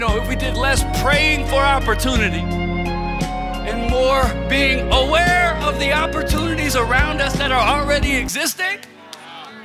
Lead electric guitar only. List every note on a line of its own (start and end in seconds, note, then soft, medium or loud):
0.10 0.81 D#5 medium
0.79 1.13 F#5 medium
1.13 1.48 F5 medium
1.48 1.80 D#5 medium
1.82 2.17 D#5 medium
2.17 2.86 F5 medium
2.86 3.20 G#5 medium
3.20 3.52 F#5 medium
3.54 3.86 F5 medium
3.90 4.25 F5 medium
4.25 4.95 C#5 medium
4.94 5.42 F5 loud
5.42 5.58 D#5 loud
5.62 6.31 C#5 medium
6.31 7.64 C5 medium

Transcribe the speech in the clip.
know, if we did less praying for opportunity, and more being aware of the opportunities around us that are already existing.